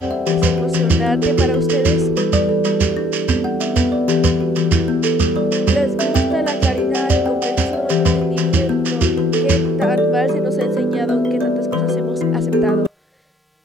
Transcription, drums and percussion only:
0.26 shekere medium
0.43 shekere medium
0.74 shekere soft
0.90 shekere medium
1.22 shekere medium
1.38 shekere medium
1.69 shekere medium
1.85 shekere medium
2.17 shekere medium
2.33 shekere medium
2.64 shekere soft
2.81 shekere medium
3.13 shekere medium
3.28 shekere medium
3.61 shekere medium
3.76 shekere medium
4.09 shekere medium
4.24 shekere medium
4.56 shekere medium
4.71 shekere medium
5.03 shekere medium
5.20 shekere medium
5.52 shekere medium
5.67 shekere medium
6.00 shekere medium
6.15 shekere medium
6.47 shekere medium
6.62 shekere medium
6.94 shekere medium
7.10 shekere medium
7.42 shekere medium
7.57 shekere medium
7.89 shekere medium
8.06 shekere medium
8.37 shekere medium
8.53 shekere medium
8.85 shekere medium
9.01 shekere medium
9.33 shekere medium
9.49 shekere medium

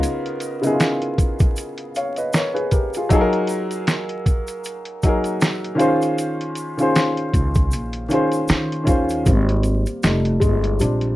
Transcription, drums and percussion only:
0.03 closed hi-hat medium
0.03 shaker medium
0.26 closed hi-hat soft
0.40 closed hi-hat medium
0.40 shaker medium
0.63 closed hi-hat soft
0.63 shaker medium
0.80 snare loud
0.80 closed hi-hat medium
0.80 shaker medium
1.02 closed hi-hat soft
1.18 kick medium
1.18 closed hi-hat medium
1.18 shaker soft
1.39 kick loud
1.39 closed hi-hat medium
1.39 shaker medium
1.56 closed hi-hat medium
1.56 shaker medium
1.78 closed hi-hat medium
1.95 closed hi-hat medium
1.95 shaker soft
2.16 closed hi-hat soft
2.16 shaker soft
2.33 snare loud
2.33 closed hi-hat medium
2.33 shaker medium
2.56 closed hi-hat soft
2.71 kick medium
2.71 closed hi-hat medium
2.71 shaker soft
2.94 closed hi-hat medium
2.94 shaker medium
3.10 kick loud
3.10 closed hi-hat medium
3.10 shaker medium
3.33 closed hi-hat soft
3.47 closed hi-hat medium
3.47 shaker medium
3.71 closed hi-hat soft
3.71 shaker medium
3.87 snare loud
3.87 closed hi-hat loud
3.87 shaker medium
4.09 closed hi-hat soft
4.26 kick medium
4.26 closed hi-hat medium
4.26 shaker medium
4.47 closed hi-hat soft
4.47 shaker soft
4.64 closed hi-hat medium
4.64 shaker medium
4.85 closed hi-hat soft
5.03 kick medium
5.03 closed hi-hat medium
5.03 shaker medium
5.24 closed hi-hat soft
5.24 shaker medium
5.41 snare loud
5.41 closed hi-hat medium
5.41 shaker medium
5.64 closed hi-hat soft
5.79 closed hi-hat medium
5.79 shaker soft
6.02 closed hi-hat soft
6.02 shaker medium
6.18 closed hi-hat medium
6.18 shaker medium
6.41 closed hi-hat soft
6.55 closed hi-hat medium
6.55 shaker medium
6.79 closed hi-hat soft
6.79 shaker medium
6.96 snare loud
6.96 closed hi-hat loud
6.96 shaker medium
7.17 closed hi-hat soft
7.34 kick medium
7.34 closed hi-hat medium
7.34 shaker soft
7.55 kick loud
7.55 closed hi-hat soft
7.55 shaker medium
7.71 closed hi-hat medium
7.71 shaker medium
7.93 closed hi-hat medium
8.10 closed hi-hat medium
8.10 shaker soft
8.32 closed hi-hat soft
8.32 shaker medium
8.48 snare loud
8.48 closed hi-hat medium
8.48 shaker medium
8.72 closed hi-hat soft
8.87 kick medium
8.87 closed hi-hat medium
8.87 shaker soft
9.09 closed hi-hat soft
9.09 shaker medium
9.26 kick loud
9.26 closed hi-hat medium
9.26 shaker medium
9.49 closed hi-hat soft
9.63 closed hi-hat medium
9.63 shaker medium
9.86 closed hi-hat soft
9.86 shaker medium
10.03 snare loud
10.03 closed hi-hat loud
10.03 shaker medium
10.25 closed hi-hat soft
10.42 kick medium
10.42 closed hi-hat medium
10.42 shaker soft
10.64 closed hi-hat soft
10.80 closed hi-hat medium
10.80 shaker medium
11.01 closed hi-hat soft

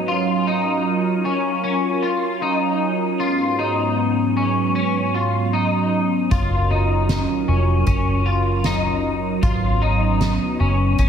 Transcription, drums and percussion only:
6.31 kick loud
6.31 closed hi-hat medium
7.09 snare medium
7.09 closed hi-hat medium
7.87 kick medium
7.87 closed hi-hat medium
8.64 snare medium
8.64 closed hi-hat medium
9.43 kick loud
9.43 closed hi-hat medium
10.21 snare medium
10.21 closed hi-hat medium
10.98 kick medium
10.98 closed hi-hat medium

